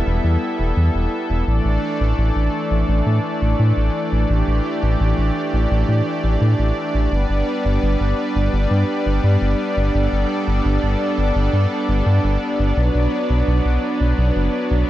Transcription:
Already playing: G3 B3 E4 A4 E5
0.07 E1
0.24 E2
0.59 E1
0.77 E2
0.95 E1
1.30 E1
1.47 A1 E3 A3 D4 D5
1.65 A1
2.01 A1
2.18 A1
2.36 A1
2.71 A1
2.89 A1
3.06 A2
3.42 A1
3.59 A2
3.77 A1
4.12 A1
4.30 A1 G4
4.47 A1
4.83 A1
5.00 A1
5.18 A1
5.53 A1
5.71 A1
5.89 A2
6.24 A1
6.41 A2
6.59 A1
6.94 A1
7.12 G1 G3 B3 B4
7.30 G1
7.65 G1
7.83 G1
8.00 G1
8.36 G1
8.53 G1
8.71 G2
9.06 G1
9.24 G2
9.42 G1
9.77 G1
9.94 G1 A4
10.12 G1
10.47 G1
10.65 G1
10.83 G1
11.18 G1
11.36 G1
11.53 G2
11.89 G1
12.06 G2
12.24 G1
12.59 G1
12.77 B1 F#3 B4
12.95 B1
13.30 B1
13.48 B1
13.65 B1
14.01 B1
14.18 B1
14.36 F#1
14.71 B1

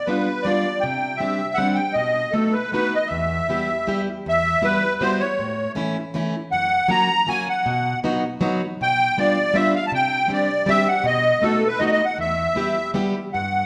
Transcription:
0.06 G3 B3 D4 F4 B4
0.43 G3 B3 D4 D5
0.47 F4
0.80 C3 G5
1.17 G3 C4 D4 E5
1.21 G4
1.54 G3 F#5
1.58 C4 D4 G4
1.74 G5
1.93 B2 D#5
2.32 A3 B3 D#4 F#4 A4
2.52 B4
2.72 A3 B3 D#4 F#4 B4
2.96 D#5
3.07 E2 E5
3.49 G3 B3 E4 G4
3.87 G3 B3 E4 G4
4.26 E2 E5
4.62 G3 B3 E4 F#4 B4
5.01 G3 B3 E4 F#4 C5
5.20 C#5
5.39 A2
5.75 E3 A3 C#4 E4
6.14 E3 A3 C#4 E4
6.52 F#2 F#5
6.88 F#3 A#3 C#4 F#4 A#5
7.27 F#3 A#3 C#4 F#4 G#5
7.49 F#5
7.66 B2
8.04 F#3 B3 D#4 F#4
8.41 F#3 B3 D#4 F#4
8.81 B2 G5
9.18 G3 B3 D4 F4 D5
9.54 G3 B3 D4 F4 E5
9.76 F5
9.87 A5
9.92 C3 G5
10.28 G3 C4 D4 G4
10.33 D5
10.66 G3 C4 D4 G4 E5
10.88 F#5
11.04 B2 D#5
11.42 A3 B3 D#4 F#4 A4
11.67 B4
11.79 A3 B3 D#4 F#4 D#5
11.87 D#5
11.92 D#5
12.05 F#5
12.18 E2 E5
12.55 G3 B3 E4 G4
12.94 G3 B3 E4 G4
13.33 G2 F#5

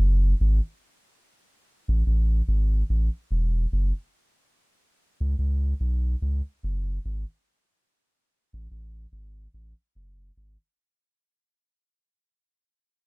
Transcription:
0.00 F#1
0.40 G#1
1.88 A1
2.06 A1
2.48 G#1
2.89 A1
3.31 E1
3.72 F#1
5.20 C#2
5.38 C#2
5.80 B1
6.22 C#2
6.63 F#1
7.05 G#1
8.53 A1
8.71 A1
9.12 G#1
9.54 A1
9.95 F#1
10.37 G#1

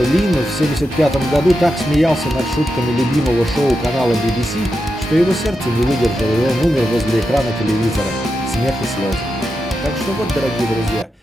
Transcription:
Already playing: C5
0.03 G#1 G#2 D#3 G#3, snare, open hi-hat
0.19 kick, open hi-hat
0.33 G#1 G#2 D#3 G#3, kick, open hi-hat
0.48 G#1, open hi-hat
0.62 G#1 G#2 D#3 G#3, snare, open hi-hat
0.77 F1, kick, open hi-hat
0.92 F1 F2 C3 F3, open hi-hat
1.07 F1, open hi-hat
1.14 kick
1.20 D#2 F2 C3 F3 G5, snare, open hi-hat
1.35 F1, kick, open hi-hat
1.49 F1 F2 C3 F3 F5, kick, open hi-hat
1.65 F1, open hi-hat
1.79 F1 F2 C3 F3 D#5, snare, open hi-hat
1.94 D#1, kick, open hi-hat
2.07 D#1 D#2 A#2 D#3 D#5, open hi-hat
2.23 D#1 A#5, open hi-hat
2.31 kick
2.37 D#1 D#2 A#2 D#3, snare, open hi-hat
2.53 kick, open hi-hat
2.66 D#1 D#2 A#2 D#3, kick, open hi-hat
2.81 D#1, open hi-hat
2.96 D#1 D#2 A#2 D#3, snare
3.11 D#1, snare
3.26 A#1 A#2 F3 A#3, kick, open hi-hat
3.41 A#1, open hi-hat
3.48 kick
3.55 G#2 A#2 F3 A#3 G5, snare, open hi-hat
3.70 A#1, kick, open hi-hat
3.83 A#1 A#2 F3 A#3 F5, kick, open hi-hat
3.99 A#1, open hi-hat
4.11 A#1 A#2 F3 A#3 F5, snare, open hi-hat
4.28 G1, kick, open hi-hat
4.42 G#1 G#2 D#3 G#3, kick, open hi-hat
4.57 G#1, open hi-hat
4.65 kick
4.72 G#1 G#2 D#3 G#3 G#5, snare, open hi-hat
4.87 kick, open hi-hat
4.98 G#2 D#3 D#5
5.02 G#1 G#3, kick, open hi-hat
5.17 G#1, open hi-hat
5.29 E1 G#2 D#3 G#3 D#5, snare, open hi-hat
5.46 F1, kick, open hi-hat
5.60 F1 F2 C3 F3, open hi-hat
5.74 F1, open hi-hat
5.83 kick
5.88 D#2 F2 C3 F3 F5, snare, open hi-hat
6.05 F1, kick, open hi-hat
6.18 F1 F2 C3 F3 D5, kick, open hi-hat
6.33 F1, open hi-hat
6.45 A1 F2 C3 F3 C5, open hi-hat
6.50 snare
6.63 A#1, kick, open hi-hat
6.76 A#1 A#2 F3 A#3 D5, open hi-hat
6.92 A#1, open hi-hat
7.00 kick
7.06 A#1 A#2 F3 A#3, snare, open hi-hat
7.22 kick, open hi-hat
7.36 A#1 A#2 F3 A#3, kick, snare
7.51 A#1
7.66 A#1 A#2 F3 A#3, snare
7.81 D2, snare
7.94 C2 C3 G3 C4 C5, kick, crash
8.10 C2
8.23 C2 C3 G3 C4 G5, snare, open hi-hat
8.39 C2
8.52 C2 C3 G3 C4 F5, kick, open hi-hat
8.69 C2, kick
8.83 C2 C3 G3 C4 D#5, snare, open hi-hat
8.97 G2 D#5
9.12 C2 F2 C3 F3 F5, kick, open hi-hat
9.27 C2
9.41 C2 F2 C3 F3 D5, snare, open hi-hat
9.55 C2
9.71 G1 F2 C3 F3 C5, kick, open hi-hat
9.86 D#2, kick
10.00 C2 F2 C3 F3, snare, open hi-hat
10.15 A1
10.30 A#1 A#2 F3 A#3 D5, kick, open hi-hat
10.45 A#1
10.58 A#1 A#2 F3 A#3 G5, snare, open hi-hat
10.73 A#1
10.87 A#1 A#2 F3 A#3 F5, kick, open hi-hat

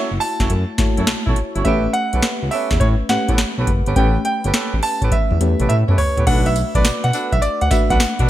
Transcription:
Already playing: A3 C#4 E4 F#4 A4 C#5
0.11 F#1
0.20 A5, open hi-hat
0.40 F#1 C#4 E4 F#4 A4 C#5, kick, snare, closed hi-hat
0.50 F#2, closed hi-hat
0.78 F#2 A3 E4 F#4 C#5, kick, snare, closed hi-hat
0.97 F#2 C#4 E4 F#4 A4 C#5, closed hi-hat
1.07 B1, snare, closed hi-hat
1.26 B1 C#4 E4 F#4 A4 C#5, kick
1.36 closed hi-hat
1.55 G1 C#4 E4 F#4 A4 C#5, closed hi-hat
1.65 A1 A3 B3 C#4 G4 A4 B4 E5, kick, closed hi-hat
1.93 F#5, closed hi-hat
2.13 B1 B3 C#4 G4 A4 B4, closed hi-hat
2.22 snare, closed hi-hat
2.42 C#2
2.51 B3 C#4 G4 A4 B4 E5, open hi-hat
2.71 E2, kick, snare, closed hi-hat
2.80 A2 C#5, kick, closed hi-hat
3.09 A2 A3 C#4 G4 B4 F#5, snare, closed hi-hat
3.28 A2 B3 C#4 G4 A4 B4, kick, closed hi-hat
3.38 snare, closed hi-hat
3.57 B1 B3 C#4 G4 A4 B4
3.67 F#1, kick, closed hi-hat
3.86 G1 B3 C#4 G4 A4 B4, closed hi-hat
3.96 A1 A3 B3 C#4 G4 A4 B4 G5, kick, closed hi-hat
4.25 G5, closed hi-hat
4.44 G1 B3 C#4 G4 A4 B4, closed hi-hat
4.53 B3 C#4 G4 A4 B4, snare, closed hi-hat
4.74 A1
4.83 A5, open hi-hat
5.02 A1 B3 C#4 G4 A4 B4, kick, closed hi-hat
5.11 E5, kick, closed hi-hat, high tom
5.31 E2, high tom
5.40 E2 A3 C#4 G4 B4, closed hi-hat
5.59 A1 B3 C#4 G4 A4 B4, closed hi-hat, mid tom
5.69 A2 E5, closed hi-hat
5.88 F#2 B3 C#4 G4 A4 B4, mid tom
5.98 C#5, floor tom, open hi-hat
6.17 A1 B3 C#4 G4 A4 B4, closed hi-hat, floor tom
6.26 B1 A3 B3 D4 F#4 A4 B4 F#5, kick, closed hi-hat, crash
6.46 E5, closed hi-hat
6.56 closed hi-hat, tambourine
6.74 B1 B3 D4 F#4 A4 B4 D5, kick, closed hi-hat
6.85 B2, snare, closed hi-hat, tambourine
7.04 B2 F#5, closed hi-hat
7.13 B3 D4 F#4 A4 B4, closed hi-hat, tambourine
7.32 B1 E5, kick, closed hi-hat
7.42 D5, closed hi-hat, tambourine
7.61 D2 F#5, closed hi-hat
7.71 A3 D4 F#4 B4 E5, kick, snare, closed hi-hat, tambourine
7.90 B1 B3 D4 F#4 A4 B4 F#5, kick, closed hi-hat
8.00 snare, closed hi-hat, tambourine
8.19 B2 B3 D4 F#4 A4 B4, kick, closed hi-hat

